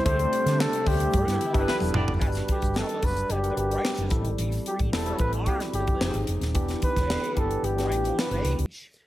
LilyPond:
<<
  \new Staff \with { instrumentName = "Flugelhorn" } { \time 4/4 \key g \major \tempo 4 = 111 c''4 a'8 g'2 r8 | r8 g'8 a'8 b'8 g'8 g'4 r8 | r8 g'8 a'8 b'8 g'8 g'4 r8 | r8 b'4 a'8 g'4 b'8. r16 | }
  \new Staff \with { instrumentName = "Horn section" } { \time 4/4 \key g \major r2. <g e' b'>16 r16 <b g' d''>8 | r1 | r1 | r1 | }
  \new Staff \with { instrumentName = "Tine electric piano" } { \time 4/4 \key g \major <a c' d' g' c''>4~ <a c' d' g' c''>16 r16 <a c' d' g' c''>8 r8. <g b d' e' a' b'>4~ <g b d' e' a' b'>16 | <g d' fis' b'>4~ <g d' fis' b'>16 r16 <g d' fis' d''>8. <g d' bes' b' fis''>4~ <g d' bes' b' fis''>16 <g c' e' a'>8~ | <g c' e' a'>8. r16 <g c' e' a'>16 <g c' e' a'>8. <g c' e' fis'>4 <f c' ees' g' aes'>4 | <e b d' g'>4~ <e b d' g'>16 r16 <e b d' g'>8. <e b d' fis' g'>4.~ <e b d' fis' g'>16 | }
  \new Staff \with { instrumentName = "Analog synth pad" } { \time 4/4 \key g \major << { <c a d'>2 <d b e'>2 | r1 | r1 | r1 | } \\ { g1 | r1 | r1 | r1 | } >> }
  \new Staff \with { instrumentName = "Fingered electric bass" } { \clef bass \time 4/4 \key g \major d,8 r16 d8 r16 d,8 g,16 g,16 r16 g,,16 r16 e,,16 f,,16 fis,,16 | g,,8 r16 g,,8 r16 fis,,8 fis,,8 g,,8 r16 fis,,16 a,,16 aes,,16 | a,,8 r16 a,,16 r8 a,,8. r16 g,,8 f,,16 aes,,16 f,,16 ees,,16 | e,,8 r16 e,,8 r16 g,,8 g,,8 a,,8 r16 g,,16 c,16 cis,16 | }
  \new DrumStaff \with { instrumentName = "Drums" } \drummode { \time 4/4 <hh bd>16 hh16 hh16 <hh sn>16 sn16 hh16 <hho bd>16 hh16 <hh bd>16 <hh sn>16 hh16 <hh bd>16 sn16 tommh16 toml16 tomfh16 | <hh bd>16 <hh sn>16 <hh bd>16 <hh bd>16 sn16 hh16 <hh bd>16 hh16 hh16 hh16 hh16 hh16 sn16 hh16 <hh bd>16 hh16 | hh16 hh16 hh16 <hh bd>16 sn16 hh16 <hh bd>16 hh16 <hh bd>16 <hh sn>16 hh16 <hh bd>16 sn16 hh16 hh16 <hh sn>16 | <hh bd>16 <hh sn>16 <hh bd>16 <hh bd sn>16 sn16 hh16 <hh bd>16 hh16 hh16 <hh sn>16 hh16 hh16 sn16 hh16 hh16 hh16 | }
>>